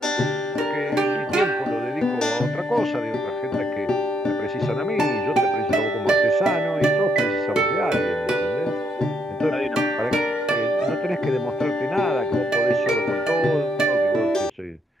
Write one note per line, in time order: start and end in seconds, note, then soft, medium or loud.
0.00 0.54 D4 soft
0.00 0.19 G4 medium
0.00 0.55 F5 medium
0.19 0.86 D3 medium
0.19 3.13 G4 medium
0.55 0.92 D4 medium
0.55 0.94 A#4 medium
0.92 1.29 D4 medium
0.97 1.32 G4 medium
1.29 1.96 G2 medium
1.29 1.66 D4 medium
1.33 2.75 G4 loud
1.66 2.01 D4 medium
2.01 2.21 B3 medium
2.21 2.39 D4 soft
2.40 3.07 D3 medium
2.40 2.77 D4 medium
2.77 3.53 D4 medium
3.14 3.88 G4 medium
3.52 4.18 G2 medium
3.52 4.25 D4 medium
3.89 4.62 G4 medium
4.25 4.98 D4 medium
4.62 5.28 D3 medium
4.62 5.35 G4 medium
4.99 5.70 D4 medium
4.99 5.35 A5 medium
5.36 6.06 G4 medium
5.36 5.71 G5 medium
5.69 6.37 G2 medium
5.69 6.45 D4 medium
5.69 6.08 E5 medium
6.07 6.82 G4 medium
6.07 6.44 D5 loud
6.45 7.18 D4 medium
6.45 6.81 E5 medium
6.81 7.48 D3 medium
6.81 7.55 G4 medium
6.81 7.18 D5 loud
7.18 7.94 D4 medium
7.18 7.54 B4 medium
7.56 8.29 G4 medium
7.56 7.91 A4 medium
7.92 8.59 G2 medium
7.92 8.66 D4 medium
7.92 8.27 B4 medium
8.29 9.01 G4 medium
8.29 9.00 B4 loud
8.66 9.40 D4 medium
9.01 9.68 D3 medium
9.01 10.50 G4 medium
9.40 9.76 D4 medium
9.76 10.12 D4 medium
9.76 10.11 G4 medium
10.11 10.78 G2 medium
10.11 10.86 D4 medium
10.11 10.48 A#4 medium
10.49 11.23 G4 medium
10.49 10.85 D5 loud
10.85 11.59 D4 medium
10.85 12.47 F5 medium
11.23 11.89 D3 medium
11.23 11.97 G4 medium
11.60 12.29 D4 medium
11.97 12.70 G4 medium
12.32 12.99 G2 medium
12.32 13.06 D4 medium
12.52 12.87 D5 medium
12.70 13.43 G4 medium
12.89 13.24 A#4 medium
13.07 13.78 D4 medium
13.26 13.79 D5 medium
13.43 14.09 D3 medium
13.43 14.14 G4 medium
13.79 14.50 D4 medium
13.79 14.50 D5 medium
14.15 14.35 E4 medium
14.35 14.50 G4 medium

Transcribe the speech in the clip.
porque mi tiempo lo dedico a otra cosa, de otra gente que me precisan a mí, yo te preciso a vos como artesano y todos precisamos de alguien, ¿entendés? Entonces, para, eh, no tenés que demostrarte nada, que vos podés solo con todo, que vos te...